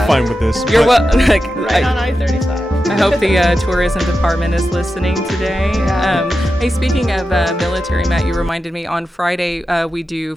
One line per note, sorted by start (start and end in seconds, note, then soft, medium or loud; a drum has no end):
0.11 0.25 A4 medium
0.11 0.42 B4 medium
0.11 kick loud
0.11 shaker medium
0.26 shaker soft
0.39 0.51 D2 medium
0.39 0.70 C5 medium
0.55 0.96 C4 medium
0.55 shaker medium
0.68 1.29 E5 loud
0.68 kick medium
0.68 snare medium
0.68 shaker medium
0.83 shaker soft
0.97 1.09 D2 medium
0.97 1.06 D4 medium
1.12 1.34 C2 medium
1.12 1.25 F4 loud
1.12 shaker medium
1.26 1.35 C4 medium
1.26 1.55 C5 medium
1.26 kick loud
1.26 shaker medium
1.41 shaker soft
1.55 1.64 D4 medium
1.55 2.09 C5 medium
1.70 2.36 D2 medium
1.70 1.82 F4 medium
1.70 snare medium
1.70 shaker medium
1.84 1.98 A4 medium
1.84 kick loud
1.84 shaker medium
1.99 shaker soft
2.28 2.69 C4 medium
2.28 shaker medium
2.41 3.28 A4 medium
2.41 kick loud
2.41 shaker medium
2.56 shaker soft
2.70 2.82 D2 loud
2.70 2.79 D4 medium
2.85 2.98 F4 loud
2.85 shaker medium
2.99 3.08 C4 medium
2.99 kick medium
2.99 snare medium
2.99 shaker medium
3.14 shaker soft
3.27 3.39 D2 loud
3.27 3.37 D4 medium
3.27 3.57 B4 medium
3.43 3.65 C2 medium
3.43 3.55 F4 loud
3.43 shaker medium
3.56 3.71 A4 medium
3.56 3.87 C5 medium
3.56 kick loud
3.56 shaker medium
3.72 3.94 D1 medium
3.72 shaker soft
3.85 4.43 D5 loud
4.00 4.67 C2 medium
4.00 4.42 C4 medium
4.00 snare medium
4.00 shaker medium
4.14 kick loud
4.14 shaker medium
4.29 shaker soft
4.43 4.52 D4 medium
4.58 4.71 F4 loud
4.58 shaker medium
4.72 4.80 C4 medium
4.72 5.02 G4 medium
4.72 kick loud
4.72 shaker medium
4.87 shaker soft
5.00 5.12 D2 loud
5.00 5.09 D4 medium
5.00 5.60 A4 medium
5.16 5.28 F4 medium
5.16 shaker medium
5.29 5.44 A4 medium
5.29 kick medium
5.29 snare medium
5.29 shaker soft
5.45 shaker soft
5.58 5.70 D2 loud
5.58 6.74 D5 loud
5.73 5.95 C2 medium
5.73 6.15 C4 medium
5.73 shaker medium
5.87 kick loud
5.87 shaker soft
6.03 shaker soft
6.16 6.30 D5 medium
6.31 6.98 D2 medium
6.31 6.44 C4 medium
6.31 snare medium
6.31 shaker medium
6.45 6.59 F4 medium
6.45 kick loud
6.45 shaker medium
6.60 shaker soft
6.74 6.82 C4 medium
6.89 6.97 F4 medium
6.89 shaker medium
7.03 7.11 C4 medium
7.03 7.33 G4 medium
7.03 kick loud
7.03 shaker soft
7.18 shaker soft
7.31 7.43 D2 loud
7.31 7.62 A4 medium
7.31 7.46 D5 medium
7.46 7.59 F4 medium
7.46 shaker medium
7.60 7.75 A4 medium
7.60 8.17 C5 loud
7.60 kick medium
7.60 snare medium
7.60 shaker soft
7.76 shaker soft
7.89 8.01 D2 medium
8.04 8.26 C2 medium
8.04 8.45 C4 medium
8.04 shaker medium
8.17 8.45 A4 medium
8.17 kick loud
8.17 shaker medium
8.33 8.49 D1 medium
8.33 shaker soft